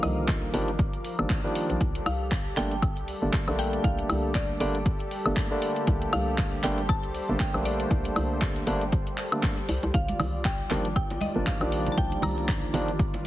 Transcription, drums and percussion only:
0.03 open hi-hat, high woodblock
0.28 kick, clap, closed hi-hat
0.54 open hi-hat
0.68 closed hi-hat
0.79 kick, closed hi-hat
0.93 closed hi-hat
1.05 open hi-hat
1.19 high woodblock
1.30 kick, clap, closed hi-hat
1.55 open hi-hat
1.70 closed hi-hat
1.81 kick, closed hi-hat
1.95 closed hi-hat
2.06 open hi-hat, high woodblock
2.31 kick, clap, closed hi-hat
2.57 clap, open hi-hat
2.71 closed hi-hat
2.82 kick, closed hi-hat, high woodblock
2.97 closed hi-hat
3.08 open hi-hat
3.33 kick, clap, closed hi-hat
3.48 high woodblock
3.59 open hi-hat
3.73 closed hi-hat
3.84 kick, closed hi-hat
3.99 closed hi-hat
4.10 open hi-hat, high woodblock
4.35 kick, clap, closed hi-hat
4.60 open hi-hat
4.75 closed hi-hat
4.86 kick, closed hi-hat
5.00 closed hi-hat
5.11 open hi-hat
5.26 high woodblock
5.36 kick, clap, closed hi-hat
5.62 open hi-hat
5.76 closed hi-hat
5.87 kick, closed hi-hat
6.02 closed hi-hat
6.13 open hi-hat, high woodblock
6.38 kick, clap, closed hi-hat
6.64 clap, open hi-hat
6.78 closed hi-hat
6.89 kick, closed hi-hat, high woodblock
7.03 closed hi-hat
7.14 open hi-hat
7.40 kick, clap, closed hi-hat
7.54 high woodblock
7.65 open hi-hat
7.80 closed hi-hat
7.91 kick, closed hi-hat
8.05 closed hi-hat
8.16 open hi-hat, high woodblock
8.42 kick, clap, closed hi-hat
8.56 closed hi-hat
8.67 open hi-hat
8.81 closed hi-hat
8.92 kick, closed hi-hat
9.07 closed hi-hat
9.18 clap, open hi-hat
9.32 closed hi-hat, high woodblock
9.43 kick, clap, closed hi-hat
9.58 closed hi-hat
9.69 open hi-hat
9.83 closed hi-hat
9.94 kick, closed hi-hat
10.09 closed hi-hat, high conga
10.20 open hi-hat, high conga, low conga, high woodblock
10.45 kick, clap, closed hi-hat
10.70 clap, open hi-hat, low conga
10.85 closed hi-hat
10.96 kick, closed hi-hat, high woodblock
11.10 closed hi-hat, high bongo
11.21 open hi-hat, high bongo, high conga
11.47 kick, clap, closed hi-hat
11.61 high bongo, high woodblock
11.72 open hi-hat
11.87 closed hi-hat, low conga
11.98 kick, closed hi-hat
12.12 closed hi-hat
12.22 open hi-hat, high conga, low conga, high woodblock
12.38 high bongo
12.48 kick, clap, closed hi-hat
12.74 open hi-hat, low conga
12.88 closed hi-hat
12.99 kick, closed hi-hat
13.14 closed hi-hat, high bongo

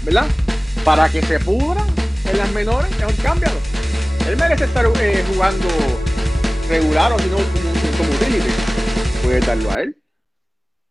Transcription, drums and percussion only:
0.11 kick, open hi-hat
0.21 snare
0.30 kick, open hi-hat
0.39 kick
0.48 snare, open hi-hat
0.67 open hi-hat
0.77 snare
0.85 open hi-hat
0.94 snare
1.05 open hi-hat
1.22 snare, open hi-hat
1.40 kick, open hi-hat
1.60 kick, open hi-hat
1.78 kick, open hi-hat
1.89 kick
1.97 snare, open hi-hat
2.16 open hi-hat
2.25 snare
2.34 snare, open hi-hat
2.43 snare, open hi-hat
2.71 kick, open hi-hat
2.80 kick, open hi-hat
2.91 snare
2.99 kick, open hi-hat
3.08 kick, closed hi-hat, open hi-hat
3.18 snare
3.27 kick, closed hi-hat, open hi-hat
3.37 kick
3.46 snare, closed hi-hat, open hi-hat
3.64 closed hi-hat, open hi-hat
3.74 snare
3.83 closed hi-hat, open hi-hat
3.93 snare
4.02 closed hi-hat, open hi-hat
4.20 snare, closed hi-hat, open hi-hat
4.39 kick, snare, closed hi-hat, open hi-hat
4.58 kick, closed hi-hat, open hi-hat
4.67 snare
4.76 kick, closed hi-hat, open hi-hat
4.86 kick
4.95 snare, closed hi-hat, open hi-hat
5.13 snare, closed hi-hat, open hi-hat
5.24 snare
5.32 closed hi-hat, open hi-hat
5.42 snare
5.51 closed hi-hat, open hi-hat
5.60 snare
5.69 snare, closed hi-hat, open hi-hat
5.79 snare
5.88 kick, closed hi-hat, open hi-hat
6.06 kick, closed hi-hat, open hi-hat
6.17 snare
6.25 kick, closed hi-hat, open hi-hat
6.35 kick
6.44 snare, closed hi-hat, open hi-hat
6.63 closed hi-hat, open hi-hat
6.72 snare
6.81 closed hi-hat, open hi-hat
6.91 snare
7.00 closed hi-hat, open hi-hat
7.19 snare, closed hi-hat, open hi-hat
7.28 snare
7.37 snare, closed hi-hat, open hi-hat
7.56 kick, closed hi-hat, open hi-hat
7.65 snare
7.74 snare, closed hi-hat, open hi-hat
7.84 snare, open hi-hat
7.93 snare, closed hi-hat, open hi-hat
8.02 snare, open hi-hat
8.11 snare, closed hi-hat, open hi-hat
8.16 snare, closed hi-hat
8.21 snare, closed hi-hat, open hi-hat
8.30 snare, closed hi-hat, open hi-hat
8.40 snare, open hi-hat
8.49 snare, closed hi-hat, open hi-hat
8.54 snare, closed hi-hat
8.58 snare, closed hi-hat, open hi-hat
8.63 snare, closed hi-hat
8.67 snare, closed hi-hat, open hi-hat
8.77 snare, open hi-hat
8.86 snare, closed hi-hat, open hi-hat
8.96 snare, open hi-hat
9.05 kick, closed hi-hat, open hi-hat
9.14 snare
9.23 kick, closed hi-hat, open hi-hat
9.34 kick
9.42 snare, closed hi-hat, open hi-hat
9.61 closed hi-hat, open hi-hat
9.70 snare

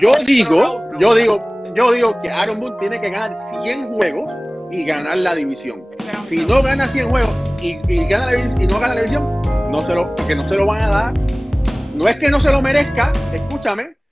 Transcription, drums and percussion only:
6.00 snare
6.13 snare
6.37 snare
6.48 kick, closed hi-hat, crash
6.85 closed hi-hat
7.10 kick
7.22 snare, clap, closed hi-hat
7.46 closed hi-hat
7.58 closed hi-hat
7.84 kick
7.97 closed hi-hat
8.32 closed hi-hat
8.36 snare
8.57 kick
8.69 snare, clap, closed hi-hat
9.07 closed hi-hat
9.44 kick, closed hi-hat
9.81 closed hi-hat
10.17 snare, clap, closed hi-hat
10.41 closed hi-hat
10.54 closed hi-hat
10.80 kick
10.92 closed hi-hat
11.16 kick
11.29 closed hi-hat
11.33 snare
11.53 kick
11.65 snare, clap, closed hi-hat
12.03 closed hi-hat
12.28 kick
12.41 kick, closed hi-hat
12.77 closed hi-hat
13.03 kick
13.14 snare, clap, closed hi-hat
13.38 closed hi-hat
13.51 closed hi-hat

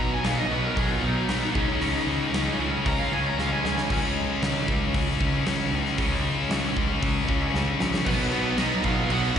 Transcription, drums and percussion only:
0.24 snare, open hi-hat
0.77 kick, open hi-hat
1.29 snare, open hi-hat
1.55 kick
1.81 open hi-hat
2.34 snare, open hi-hat
2.86 kick, open hi-hat
3.39 snare
3.65 snare
3.78 snare
3.90 kick, crash
4.42 snare, open hi-hat
4.68 kick, snare
4.94 kick, open hi-hat
5.21 kick
5.46 snare, open hi-hat
5.86 snare
5.98 kick, open hi-hat
6.51 snare, open hi-hat
6.77 kick
7.03 kick, open hi-hat
7.29 kick
7.55 snare
7.80 snare
7.94 snare
8.06 kick, crash
8.19 snare
8.32 crash
8.58 snare, crash
8.84 kick, crash
9.10 crash
9.24 snare

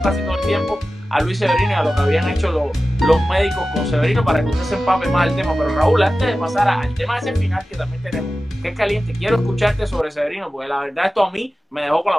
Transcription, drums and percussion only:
0.04 ride
0.29 kick
0.42 hi-hat pedal, ride
0.68 ride
0.81 ride
1.20 hi-hat pedal, ride
1.45 snare
1.58 ride
1.84 snare
1.97 hi-hat pedal, ride
2.22 snare, ride
2.36 ride
2.74 snare, hi-hat pedal, ride
2.99 kick, ride
3.12 snare, ride
3.37 kick
3.51 hi-hat pedal, ride
3.76 ride
4.03 snare
4.15 floor tom
4.27 snare, hi-hat pedal
4.52 kick, crash
5.04 hi-hat pedal, ride
5.17 snare
5.29 snare, ride
5.43 ride
5.68 snare
5.81 hi-hat pedal, ride
6.06 ride
6.20 ride
6.45 snare
6.58 snare, hi-hat pedal, ride
6.83 kick, ride
6.96 ride
7.35 hi-hat pedal, ride
7.60 ride
7.73 ride
8.12 hi-hat pedal, ride
8.51 ride
8.89 hi-hat pedal, ride
9.15 ride
9.28 ride
9.67 hi-hat pedal, ride
9.92 snare, ride

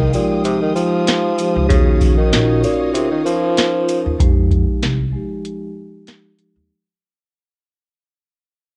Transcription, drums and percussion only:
0.13 shaker, sleigh bells
0.44 closed hi-hat, sleigh bells
0.76 shaker, sleigh bells
1.07 snare, closed hi-hat, sleigh bells
1.38 closed hi-hat, shaker, sleigh bells
1.70 kick, closed hi-hat, sleigh bells
2.01 kick, closed hi-hat, shaker, sleigh bells
2.33 snare, closed hi-hat, sleigh bells
2.64 shaker, sleigh bells
2.94 closed hi-hat, sleigh bells
3.26 shaker, sleigh bells
3.57 snare, closed hi-hat, sleigh bells
3.88 closed hi-hat, shaker, sleigh bells
4.20 kick, closed hi-hat
4.51 kick, closed hi-hat
4.83 snare, closed hi-hat
5.45 closed hi-hat
6.07 snare, closed hi-hat
6.39 closed hi-hat

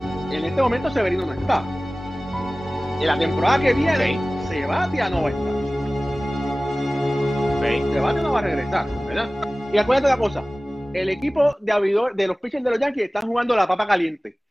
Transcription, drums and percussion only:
0.68 taiko
1.38 taiko
2.32 taiko
3.73 taiko
4.43 taiko
5.13 taiko
6.07 taiko
7.47 taiko
8.18 taiko
8.89 taiko
9.82 taiko

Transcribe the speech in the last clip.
En este momento Severino no está. En la temporada que viene, Sebatia no va a estar. Okay. Sebatia no va a regresar, ¿verdad? Y acuérdate una cosa, el equipo de abridor de los pitchers de los Yankees están jugando la papa caliente.